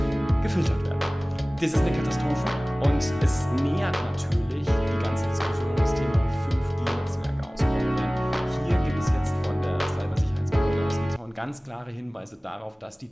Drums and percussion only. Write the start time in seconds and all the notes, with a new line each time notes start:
0.12 closed hi-hat
0.29 kick, closed hi-hat
0.48 closed hi-hat
0.66 kick, closed hi-hat
0.85 closed hi-hat
1.02 clap, closed hi-hat
1.21 closed hi-hat
1.39 closed hi-hat
1.58 closed hi-hat
1.75 kick, closed hi-hat
1.94 closed hi-hat
2.11 closed hi-hat
2.30 closed hi-hat
2.48 clap, closed hi-hat
2.67 closed hi-hat
2.84 kick, closed hi-hat
3.03 closed hi-hat
3.21 kick, closed hi-hat
3.40 closed hi-hat
3.58 closed hi-hat
3.77 closed hi-hat
3.94 clap, closed hi-hat
4.14 closed hi-hat
4.32 kick, closed hi-hat
4.51 closed hi-hat
4.68 kick, closed hi-hat
4.87 closed hi-hat
5.05 closed hi-hat
5.24 closed hi-hat
5.41 clap, closed hi-hat
5.60 closed hi-hat
5.78 kick, closed hi-hat
5.97 closed hi-hat
6.14 kick, closed hi-hat
6.33 closed hi-hat
6.51 kick, closed hi-hat
6.70 closed hi-hat
6.88 clap, closed hi-hat
7.07 closed hi-hat
7.24 closed hi-hat
7.43 closed hi-hat
7.61 kick, closed hi-hat
7.80 closed hi-hat
7.98 closed hi-hat
8.17 closed hi-hat
8.34 clap, closed hi-hat
8.53 closed hi-hat
8.71 kick, closed hi-hat
8.90 closed hi-hat
9.07 kick, closed hi-hat
9.26 closed hi-hat
9.44 closed hi-hat
9.63 closed hi-hat
9.81 clap, closed hi-hat
10.00 closed hi-hat
10.17 kick, closed hi-hat
10.36 closed hi-hat
10.54 kick, closed hi-hat
10.73 closed hi-hat
10.90 closed hi-hat
11.10 closed hi-hat